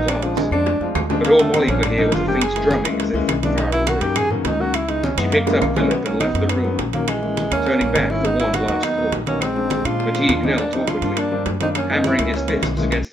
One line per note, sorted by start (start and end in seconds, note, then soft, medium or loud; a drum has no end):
0.00 0.46 A#1 medium
0.00 0.10 D#4 loud
0.08 0.25 D4 medium
0.08 high bongo medium
0.08 high conga soft
0.08 high timbale loud
0.08 claves medium
0.22 0.43 F3 medium
0.22 0.39 F3 medium
0.22 0.43 G#3 medium
0.22 0.44 C4 medium
0.22 0.44 D4 medium
0.22 high bongo soft
0.22 high conga soft
0.22 high timbale medium
0.37 0.51 G#3 medium
0.37 high bongo medium
0.37 high conga medium
0.37 high timbale loud
0.51 0.79 F2 medium
0.51 0.72 F3 medium
0.51 0.72 G#3 medium
0.51 0.73 C4 medium
0.51 0.93 D4 medium
0.51 0.73 D4 medium
0.51 high conga soft
0.51 claves medium
0.66 high bongo medium
0.66 high conga soft
0.66 low timbale medium
0.80 0.94 F2 medium
0.80 1.01 F3 medium
0.80 1.01 G#3 medium
0.80 1.02 C4 medium
0.80 1.02 F4 medium
0.80 high bongo soft
0.80 high conga soft
0.95 1.63 D#2 medium
0.95 high bongo medium
0.95 low bongo medium
0.95 high conga medium
0.95 low timbale loud
0.95 claves medium
1.09 1.24 F3 medium
1.09 1.25 G#3 medium
1.09 1.25 C4 medium
1.09 1.25 D4 loud
1.09 high bongo soft
1.09 high conga medium
1.09 low timbale medium
1.25 1.39 A#3 medium
1.25 high bongo medium
1.25 high conga soft
1.25 high timbale medium
1.39 1.59 F3 medium
1.39 1.60 G3 medium
1.39 1.57 A3 medium
1.39 1.60 A#3 medium
1.39 1.60 D4 medium
1.39 high conga soft
1.39 high timbale medium
1.54 1.69 C4 medium
1.54 high bongo medium
1.54 high conga medium
1.54 high timbale medium
1.54 claves medium
1.67 2.09 A#1 medium
1.67 1.88 F3 medium
1.67 1.89 G3 medium
1.67 1.89 A#3 medium
1.67 1.86 C#4 medium
1.67 1.89 D4 medium
1.67 high timbale medium
1.83 1.98 D4 medium
1.83 high bongo medium
1.83 high conga soft
1.83 low conga medium
1.83 high timbale loud
1.83 claves medium
1.97 2.18 F3 medium
1.97 2.18 G3 medium
1.97 2.18 A#3 medium
1.97 2.18 D4 medium
1.97 2.15 D#4 medium
1.97 high conga soft
1.97 low conga medium
2.12 2.79 F#1 medium
2.12 2.27 F4 medium
2.12 high bongo medium
2.12 low bongo medium
2.12 high conga medium
2.12 high timbale medium
2.12 low timbale medium
2.26 2.41 F3 medium
2.26 2.41 G3 medium
2.26 2.42 A#3 medium
2.26 2.42 D4 medium
2.26 2.45 G4 medium
2.26 high conga soft
2.41 2.86 G#4 medium
2.41 high bongo medium
2.41 high conga soft
2.41 high timbale medium
2.41 claves medium
2.56 2.76 E3 medium
2.56 2.76 G#3 medium
2.56 2.77 A#3 medium
2.56 2.77 C#4 medium
2.56 high bongo soft
2.56 high conga soft
2.56 high timbale medium
2.71 high bongo medium
2.71 high conga loud
2.84 3.12 C#2 medium
2.84 3.05 E3 medium
2.84 3.05 G#3 medium
2.84 3.06 A#3 medium
2.84 3.06 C#4 loud
2.84 high conga soft
2.84 high timbale loud
2.84 claves medium
3.00 high bongo medium
3.00 high conga soft
3.00 high timbale medium
3.13 3.27 C#2 medium
3.13 3.34 E3 loud
3.13 3.34 G#3 medium
3.13 3.35 A#3 loud
3.13 3.35 C#4 loud
3.13 high bongo soft
3.13 high conga soft
3.28 3.96 B1 medium
3.28 high bongo medium
3.28 low bongo medium
3.28 high conga medium
3.28 high timbale loud
3.28 claves medium
3.43 3.57 E3 medium
3.43 3.58 G#3 medium
3.43 3.58 A#3 medium
3.43 3.58 C#4 medium
3.43 3.60 D4 medium
3.43 high bongo soft
3.43 high conga medium
3.43 high timbale medium
3.58 3.72 D#4 medium
3.58 high bongo medium
3.58 high conga soft
3.58 high timbale medium
3.72 3.92 D#3 medium
3.72 3.93 F#3 medium
3.72 3.93 A#3 medium
3.72 3.93 C#4 medium
3.72 3.89 E4 loud
3.72 high conga soft
3.72 high timbale medium
3.87 4.03 F#4 medium
3.87 high bongo medium
3.87 high conga loud
3.87 high timbale loud
3.87 claves medium
4.01 4.42 F#2 medium
4.01 4.21 D#3 medium
4.01 4.22 F#3 medium
4.01 4.22 A#3 medium
4.01 4.22 C#4 medium
4.01 4.19 G4 medium
4.01 high timbale medium
4.16 4.31 G#4 loud
4.16 high bongo medium
4.16 high conga soft
4.16 low conga medium
4.16 high timbale loud
4.16 claves medium
4.30 4.51 D#3 medium
4.30 4.51 F#3 medium
4.30 4.51 A#3 medium
4.30 4.48 B3 medium
4.30 4.52 C#4 loud
4.30 high conga soft
4.30 low conga medium
4.44 5.12 C#2 medium
4.44 4.62 D#4 loud
4.44 high bongo medium
4.44 low bongo medium
4.44 high conga medium
4.44 high timbale medium
4.44 low timbale medium
4.59 4.74 D#3 medium
4.59 4.74 F#3 medium
4.59 4.75 A#3 medium
4.59 4.75 C#4 loud
4.59 4.76 F#4 loud
4.59 high conga soft
4.74 4.90 E4 medium
4.74 high bongo medium
4.74 high conga soft
4.74 high timbale medium
4.74 claves medium
4.88 5.09 E3 medium
4.88 5.09 G#3 medium
4.88 5.10 B3 medium
4.88 5.06 D#4 loud
4.88 5.10 D#4 medium
4.88 high bongo soft
4.88 high conga soft
4.88 high timbale medium
5.04 5.20 C#4 medium
5.04 high bongo medium
5.04 high conga loud
5.17 5.58 F#2 loud
5.17 5.32 E3 medium
5.17 5.33 G#3 medium
5.17 5.33 B3 medium
5.17 5.36 B3 medium
5.17 5.33 D#4 medium
5.17 high conga soft
5.17 high timbale loud
5.17 claves medium
5.32 5.76 A#3 medium
5.32 high bongo medium
5.32 high conga soft
5.32 high timbale medium
5.46 5.67 E3 medium
5.46 5.67 G#3 medium
5.46 5.68 A#3 medium
5.46 5.68 C#4 loud
5.46 high bongo medium
5.46 high conga soft
5.46 high timbale medium
5.61 6.29 B1 medium
5.61 high conga medium
5.61 high timbale loud
5.61 claves medium
5.76 5.91 E3 loud
5.76 5.91 G#3 medium
5.76 5.93 A#3 medium
5.76 5.91 A#3 loud
5.76 5.94 C#4 medium
5.76 5.92 C#4 loud
5.76 low bongo medium
5.76 high conga medium
5.76 low timbale medium
5.91 6.05 F#3 medium
5.91 6.05 B3 medium
5.91 high bongo medium
5.91 high conga soft
5.91 high timbale medium
6.05 6.26 D#3 medium
6.05 6.26 F#3 medium
6.05 6.19 A#3 medium
6.05 6.26 A#3 medium
6.05 6.19 C#4 medium
6.05 6.27 C#4 medium
6.05 high bongo soft
6.05 high conga soft
6.05 high timbale medium
6.20 6.51 B3 medium
6.20 6.51 D#4 medium
6.20 high bongo medium
6.20 high conga medium
6.20 high timbale medium
6.20 low timbale medium
6.20 claves medium
6.34 6.75 F#2 medium
6.34 6.55 D#3 medium
6.34 6.55 F#3 medium
6.34 6.56 A#3 medium
6.34 6.56 C#4 medium
6.34 high conga soft
6.34 high timbale medium
6.49 6.79 F#3 medium
6.49 6.79 B3 medium
6.49 high bongo medium
6.49 high conga soft
6.49 high timbale medium
6.49 claves medium
6.64 6.84 D#3 medium
6.64 6.85 F#3 medium
6.64 6.85 A#3 medium
6.64 6.85 C#4 medium
6.64 high bongo soft
6.64 high conga soft
6.78 7.46 A#1 medium
6.78 high bongo medium
6.78 low bongo medium
6.78 high conga soft
6.78 high timbale medium
6.78 low timbale medium
6.93 7.08 D#3 medium
6.93 7.09 F#3 medium
6.93 7.08 F#3 medium
6.93 7.10 A#3 medium
6.93 7.08 A#3 medium
6.93 7.09 C#4 medium
6.93 high bongo soft
6.93 high conga medium
6.93 high timbale medium
7.08 7.51 E3 medium
7.08 7.52 G#3 medium
7.08 high bongo medium
7.08 high conga soft
7.08 high timbale medium
7.08 claves medium
7.22 7.43 E3 medium
7.22 7.43 G#3 medium
7.22 7.43 A#3 medium
7.22 7.43 C#4 medium
7.22 high bongo soft
7.22 high conga soft
7.37 high bongo soft
7.37 high conga medium
7.37 high timbale medium
7.37 low timbale medium
7.51 7.79 D#2 medium
7.51 7.66 E3 medium
7.51 7.66 G#3 medium
7.51 8.12 A#3 medium
7.51 7.67 A#3 medium
7.51 8.12 C#4 medium
7.51 7.67 C#4 medium
7.51 high conga soft
7.51 high timbale medium
7.51 claves medium
7.66 high bongo medium
7.66 high conga soft
7.80 7.94 A#1 medium
7.80 8.01 D#3 medium
7.80 8.01 G3 medium
7.80 8.01 A#3 medium
7.80 8.02 C#4 medium
7.80 high bongo soft
7.80 high conga soft
7.80 high timbale medium
7.95 8.63 G#1 medium
7.95 high bongo medium
7.95 low bongo medium
7.95 high conga medium
7.95 high timbale medium
7.95 low timbale medium
7.95 claves medium
8.09 8.24 D#3 medium
8.09 8.25 G3 medium
8.09 8.25 A#3 medium
8.09 8.26 C#4 medium
8.09 8.25 C#4 medium
8.09 8.27 E4 medium
8.09 high bongo soft
8.09 high conga medium
8.24 8.38 B3 medium
8.24 8.40 D#4 medium
8.24 high bongo medium
8.24 high conga soft
8.24 high timbale medium
8.39 8.60 F#3 medium
8.39 8.60 A#3 medium
8.39 8.60 B3 medium
8.39 8.56 C#4 medium
8.39 8.60 D#4 medium
8.39 8.56 E4 loud
8.39 high bongo soft
8.39 high timbale medium
8.54 8.85 D#4 medium
8.54 8.85 F#4 medium
8.54 high bongo soft
8.54 high conga medium
8.54 high timbale medium
8.54 low timbale medium
8.54 claves medium
8.68 9.09 D#2 medium
8.68 8.89 F#3 medium
8.68 8.89 A#3 medium
8.68 8.89 B3 medium
8.68 8.90 D#4 medium
8.68 high conga soft
8.68 high timbale medium
8.83 9.12 B3 medium
8.83 9.12 D#4 loud
8.83 high bongo medium
8.83 high conga soft
8.83 high timbale medium
8.83 claves medium
8.97 9.18 F#3 medium
8.97 9.18 A#3 medium
8.97 9.18 B3 medium
8.97 9.19 D#4 medium
8.97 high bongo soft
8.97 high conga soft
9.12 9.80 A#1 medium
9.12 high bongo medium
9.12 low bongo medium
9.12 high conga soft
9.12 high timbale medium
9.12 low timbale medium
9.26 9.41 F#3 medium
9.26 9.41 A#3 medium
9.26 9.43 A#3 medium
9.26 9.42 B3 medium
9.26 9.43 C#4 medium
9.26 9.42 D#4 medium
9.26 high bongo soft
9.26 high conga medium
9.26 high timbale medium
9.41 9.87 G#3 medium
9.41 9.87 C4 medium
9.41 high bongo medium
9.41 high conga soft
9.41 high timbale medium
9.41 claves medium
9.55 9.76 F3 medium
9.55 9.77 G#3 medium
9.55 9.77 C4 medium
9.55 9.77 D4 medium
9.55 high bongo soft
9.55 high conga soft
9.70 high bongo medium
9.70 high conga medium
9.70 high timbale medium
9.70 low timbale medium
9.85 10.26 A#2 medium
9.85 10.05 F3 medium
9.85 10.06 G#3 medium
9.85 10.06 C4 medium
9.85 10.45 D4 medium
9.85 10.06 D4 medium
9.85 10.46 F4 medium
9.85 high timbale medium
9.85 claves medium
9.99 high bongo medium
9.99 high conga soft
10.14 10.35 F3 medium
10.14 10.35 G#3 medium
10.14 10.35 C4 medium
10.14 10.35 D4 medium
10.14 high bongo soft
10.14 high conga soft
10.14 high timbale medium
10.28 10.96 D#2 medium
10.28 high bongo medium
10.28 low bongo medium
10.28 high conga medium
10.28 high timbale medium
10.28 low timbale medium
10.28 claves medium
10.43 10.58 F3 medium
10.43 10.58 G#3 medium
10.43 10.58 C4 medium
10.43 10.59 D4 medium
10.43 10.59 D#4 medium
10.43 high bongo soft
10.43 high conga medium
10.58 10.75 A#3 medium
10.58 10.76 D4 medium
10.58 high bongo medium
10.58 high timbale medium
10.72 10.93 F3 medium
10.72 10.93 G3 medium
10.72 10.94 A#3 medium
10.72 10.89 C4 medium
10.72 10.94 D4 medium
10.72 10.91 D#4 medium
10.72 high bongo soft
10.72 high conga soft
10.72 high timbale medium
10.87 11.19 D4 medium
10.87 11.20 F4 medium
10.87 high bongo medium
10.87 high conga medium
10.87 high timbale medium
10.87 low timbale medium
10.87 claves medium
11.02 11.43 G2 medium
11.02 11.22 F3 medium
11.02 11.23 G3 medium
11.02 11.23 A#3 medium
11.02 11.23 D4 medium
11.02 high conga soft
11.02 high timbale medium
11.17 11.46 A#3 medium
11.17 11.47 D4 medium
11.17 high bongo medium
11.17 high conga soft
11.17 high timbale medium
11.17 claves medium
11.31 11.51 F3 medium
11.31 11.52 G3 medium
11.31 11.52 A#3 medium
11.31 11.52 D4 medium
11.31 high bongo soft
11.31 high conga soft
11.46 12.13 F#2 medium
11.46 high bongo medium
11.46 low bongo medium
11.46 high conga soft
11.46 high timbale medium
11.46 low timbale medium
11.60 11.75 F3 medium
11.60 11.75 G3 medium
11.60 11.75 A#3 medium
11.60 11.67 C4 medium
11.60 11.76 D4 medium
11.60 11.69 D#4 medium
11.60 high bongo soft
11.60 high conga medium
11.60 high timbale medium
11.75 11.92 A#3 medium
11.75 11.94 C#4 medium
11.75 high bongo medium
11.75 high conga soft
11.75 high timbale medium
11.75 claves medium
11.89 12.10 E3 medium
11.89 12.10 G#3 medium
11.89 12.11 A#3 medium
11.89 12.05 B3 medium
11.89 12.11 C#4 medium
11.89 12.06 D#4 medium
11.89 high bongo soft
11.89 high conga soft
12.04 12.32 C#4 medium
12.04 12.33 E4 medium
12.04 high bongo medium
12.04 high conga medium
12.04 high timbale medium
12.04 low timbale medium
12.18 12.60 C#2 medium
12.18 12.39 E3 medium
12.18 12.39 G#3 medium
12.18 12.40 A#3 medium
12.18 12.40 C#4 medium
12.18 high conga soft
12.18 high timbale medium
12.18 claves medium
12.33 12.61 A#3 medium
12.33 12.62 C#4 medium
12.33 high bongo medium
12.33 high conga soft
12.47 12.68 E3 medium
12.47 12.69 G#3 medium
12.47 12.69 A#3 medium
12.47 12.69 C#4 medium
12.47 high bongo soft
12.47 high conga soft
12.47 high timbale medium
12.62 13.05 B1 medium
12.62 high bongo medium
12.62 low bongo medium
12.62 high conga medium
12.62 high timbale medium
12.62 low timbale medium
12.62 claves medium
12.77 12.92 E3 medium
12.77 12.92 G#3 medium
12.77 12.92 A#3 medium
12.77 12.93 C#4 loud
12.77 high bongo soft
12.77 high conga medium
12.92 high bongo medium
12.92 high conga soft
12.92 high timbale medium